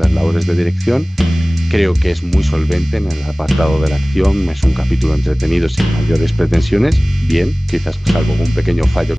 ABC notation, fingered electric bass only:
X:1
M:12/8
L:1/8
Q:3/8=52
K:Bm
V:1 name="Fingered electric bass" clef=bass
F,,3 E,,3 D,,3 C,,3 | B,,,3 A,,,3 F,,,3 A,,,3 |]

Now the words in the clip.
las labores de dirección. Creo que es muy solvente en el apartado de la acción, es un capítulo entretenido sin mayores pretensiones, bien, quizás salvo un pequeño fallo